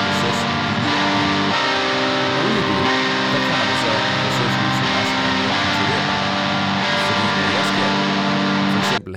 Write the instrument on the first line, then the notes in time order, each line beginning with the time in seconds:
distorted electric guitar
Already playing: G2 D3 G3 A#3 D4
0.85 G2 D3 G3 A#3
0.89 D4
1.51 C3 G3 C4 D#4
2.84 C3 G3 C4
2.88 D#4
3.50 C3 G3 C4 D#4
4.83 C3 G3 C4
4.87 D#4
5.50 G2 D3 G3 A#3 D4
6.81 G2 D3 G3 A#3
6.85 D4
7.48 G2 D3 G3 A#3 D4
8.80 G2 D3 G3 A#3 D4